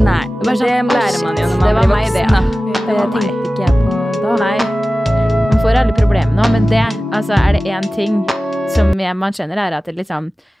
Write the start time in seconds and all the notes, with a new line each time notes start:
Already playing: C#3 A3 B5
0.00 A1 A3 B3 B4 G#5 C#6
0.22 closed hi-hat
0.44 closed hi-hat
0.68 closed hi-hat
0.90 G#4, clap, closed hi-hat
1.14 closed hi-hat
1.37 A1, closed hi-hat
1.60 kick, closed hi-hat
1.83 A4, kick, closed hi-hat
2.07 closed hi-hat
2.28 E1 C#3 A3 B3 A4, kick, closed hi-hat
2.53 closed hi-hat
2.75 clap, closed hi-hat
2.99 closed hi-hat
3.21 B4, closed hi-hat
3.45 closed hi-hat
3.66 A1 C#3 A3 B3 G#4 C#5, kick, closed hi-hat
3.91 closed hi-hat
4.13 closed hi-hat
4.37 closed hi-hat
4.60 E5, clap, closed hi-hat
4.83 closed hi-hat
5.06 A1, closed hi-hat
5.30 closed hi-hat
5.52 A1, kick, closed hi-hat
5.76 closed hi-hat
5.98 A1, kick, closed hi-hat
6.22 closed hi-hat
6.44 D3 F#3 C#4 E4, clap, closed hi-hat
6.68 closed hi-hat
6.90 F#4 E5 A5 C#6, closed hi-hat
7.14 closed hi-hat
7.35 D2 D3 F#3 C#4 E4, kick, closed hi-hat
7.60 closed hi-hat
7.83 closed hi-hat
8.06 closed hi-hat
8.29 C#5, clap, closed hi-hat
8.53 closed hi-hat
8.75 D2, closed hi-hat